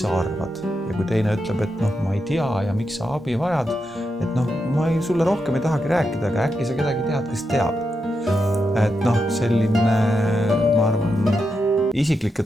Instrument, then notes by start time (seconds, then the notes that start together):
nylon-string guitar
0.07 D#3 G4
0.36 G3
0.62 G3 C4
0.93 F3
1.23 A3
1.37 A4
1.53 A3 C4
1.78 A#2 A#3 D4 A#4
3.67 A#2 F4 D5
3.95 A#3
4.22 F3
4.48 D4 D#4 C5
4.74 A#3
4.99 F3
5.24 D3 D4 A#4
5.51 A#3
5.77 D4
5.97 G5
6.02 F4 A#4 F5
6.29 A#3
6.55 D4
6.79 D#3 A#4 G5
7.03 A#3
7.28 D#4
7.50 A#3 A4 F5
7.76 D#4
8.03 A#3
8.27 G2 G4 D#5
8.53 A#3
8.78 G3
9.01 D#4 G5
9.08 A5
9.14 A#4 G5
9.28 A#3
9.52 G3
9.75 A#2 A#4 F5
10.01 A#3
10.25 F3
10.49 D4 F4 D5
10.75 A#3
11.01 F3
11.26 C3 D#5
11.33 F5
11.38 G4 D#5
11.51 G3
11.77 C4